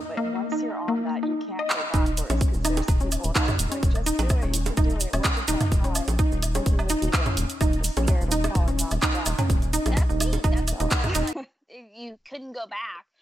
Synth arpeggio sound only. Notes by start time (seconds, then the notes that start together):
0.17 A#3
0.52 D#4
0.88 A#3
1.23 D#4
1.59 D#5
1.94 D#4
2.30 C#4
2.65 D#4
3.01 C#4
3.36 D#4
3.72 C#4
4.06 D#4
4.43 C#4
4.77 D#4
5.13 C#4
5.48 D#4
5.84 C#4
6.19 D#4
6.55 C#4
6.90 D#4
7.26 C#4
7.61 D#4
7.97 C#4
8.32 D#4
8.68 C#4
9.03 D#4
9.39 C#4
9.73 D#4
10.09 D#4
10.44 D#4
10.80 D#4
11.15 D#4